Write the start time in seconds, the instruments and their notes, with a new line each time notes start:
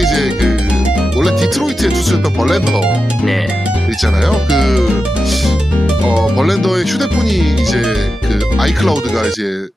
Already playing: analog synth bass G1
0.03 steel-string acoustic guitar F5
0.11 analog synth bass G#1, steel-string acoustic guitar D#3 G3 C4 D#4 G#4 G5
0.30 steel-string acoustic guitar A#4
0.38 analog synth bass A#1, steel-string acoustic guitar D#3 G3 C4 D#4 G#4 D#5
0.58 steel-string acoustic guitar G5
0.67 analog synth bass C2, steel-string acoustic guitar D#3 G3 C4 D#4 G#4 G#5
0.85 steel-string acoustic guitar F5
0.95 analog synth bass D#2, steel-string acoustic guitar D#3 G3 C4 D#4 G#4 D#5
1.12 steel-string acoustic guitar D5
1.23 analog synth bass G2, steel-string acoustic guitar C#3 F3 A#3 F4 G4 C#5
1.41 steel-string acoustic guitar A#4
1.50 analog synth bass F2, steel-string acoustic guitar C#3 F3 A#3 F4 G4
1.69 steel-string acoustic guitar D#4
1.78 analog synth bass C2, steel-string acoustic guitar C3 G3 A#3 E4 G4
1.90 steel-string acoustic guitar F4
2.01 steel-string acoustic guitar E4
2.06 analog synth bass G2, steel-string acoustic guitar C3 G3 A#3 E4 G4
2.10 steel-string acoustic guitar D4
2.25 steel-string acoustic guitar G4
2.34 analog synth bass F2, steel-string acoustic guitar F3 C4 D#4 G#4
2.38 steel-string acoustic guitar G#4
2.48 steel-string acoustic guitar C5
2.58 steel-string acoustic guitar D#5
2.62 analog synth bass G#2, steel-string acoustic guitar F3 C4 D#4 G#4
2.67 steel-string acoustic guitar G5
2.82 steel-string acoustic guitar F5
2.90 analog synth bass A#2, steel-string acoustic guitar F3 C4 D#4 G#4
2.95 steel-string acoustic guitar D#5
3.10 steel-string acoustic guitar G#5
3.19 analog synth bass G#2, steel-string acoustic guitar F3 C4 D#4 G#4
3.46 analog synth bass G2, steel-string acoustic guitar D3 F3 B3 D4 G4 F5
3.66 steel-string acoustic guitar F#5
3.74 analog synth bass F2, steel-string acoustic guitar D3 F3 B3 D4 G4
3.78 steel-string acoustic guitar G5
3.90 analog synth bass F2, steel-string acoustic guitar G#5
4.02 analog synth bass D#2, steel-string acoustic guitar D3 F3 B3 D4 G4 G5
4.22 steel-string acoustic guitar B4
4.30 analog synth bass D2, steel-string acoustic guitar D3 F3 B3 D4 G4 D5
4.50 steel-string acoustic guitar F5
4.58 analog synth bass C2, steel-string acoustic guitar C3 G3 A#3 D#4 G4 D#5
4.77 steel-string acoustic guitar C5
4.86 analog synth bass A#1, steel-string acoustic guitar C3 G3 A#3 D#4 G4 A#4
5.05 steel-string acoustic guitar D5
5.15 analog synth bass C2, steel-string acoustic guitar C3 G3 A#3 D#4 G4 D#5
5.32 steel-string acoustic guitar D5
5.42 analog synth bass D2, steel-string acoustic guitar C3 G3 A#3 D#4 G4 C5
5.59 steel-string acoustic guitar A4
5.71 analog synth bass D#2, steel-string acoustic guitar C3 G3 A#3 D#4 G4 A#4
5.89 steel-string acoustic guitar D5
5.98 analog synth bass F2, steel-string acoustic guitar C3 G3 A#3 D#4 G4 C5
6.16 steel-string acoustic guitar C#5
6.26 analog synth bass G2, steel-string acoustic guitar C3 G3 A#3 D#4 G4 D5
6.54 analog synth bass A#2, steel-string acoustic guitar C3 G3 A#3 D#4 G4
6.82 analog synth bass G2, steel-string acoustic guitar C3 G3 A#3 D#4 G4
7.01 steel-string acoustic guitar D5
7.10 analog synth bass D#2, steel-string acoustic guitar C3 G3 A#3 D#4 G4 C5
7.30 steel-string acoustic guitar A4
7.38 analog synth bass D2, steel-string acoustic guitar C3 G3 A#3 D#4 G4 A#4
7.57 steel-string acoustic guitar C5
7.66 analog synth bass A#1, steel-string acoustic guitar C3 G3 A#3 D#4 G4 D5
7.84 steel-string acoustic guitar D#5
7.94 analog synth bass G1, steel-string acoustic guitar D3 F3 A#3 D4 G4 D5
8.10 analog synth bass G1
8.22 analog synth bass A1, steel-string acoustic guitar D3 F3 A#3 D4 G4
8.41 steel-string acoustic guitar C5
8.50 analog synth bass C2, steel-string acoustic guitar C3 G3 A#3 E4 G4 A#4
8.68 steel-string acoustic guitar G#4
8.78 analog synth bass G2, steel-string acoustic guitar C3 G3 A#3 E4 G4
8.94 analog synth bass G2, steel-string acoustic guitar A#4
9.05 analog synth bass F2, steel-string acoustic guitar F3 C4 D#4 G#4
9.24 steel-string acoustic guitar A#4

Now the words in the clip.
이제 그 원래 디트로이트의 투수였던 벌랜더 네. 있잖아요. 그 어, 벌렌더의 휴대폰이 이제 그 아이클라우드가 이제